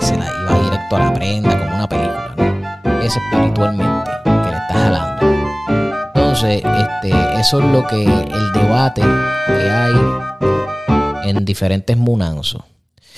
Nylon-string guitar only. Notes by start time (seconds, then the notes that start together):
0.00 C3 F3 A3 C4 F4
0.49 C3 F3 A3 C4 F4
0.96 C3 F3 A3 C4 F4
1.44 G3 B3 F4
1.92 G3 B3 F4
2.38 G3 B3 F4
2.84 G3 B3 F4
3.32 E3 A3 C#4 E4
3.78 E3 A3 C#4 E4
4.25 E3 A3 C#4 E4
4.73 E3 A3 C#4 E4
5.20 D3 A3 D4 G4
5.68 D3 A3 D4 G4
6.16 D3 A3 D4 F#4
6.64 D3 A3 D4 F#4
7.11 D3 A3 D4 F#4
7.59 D3 A3 D4 F#4
8.06 D3 A3 D4 F#4
8.55 D3 A3 D4 F#4
9.02 C3 D#3 G3 C4 G4
9.47 C3 D#3 G3 C4 G4
9.95 C3 D#3 G3 C4 G4
10.41 C3 D#3 G3 C4 G4
10.89 D3 A3 D4 F#4
11.35 D3 A3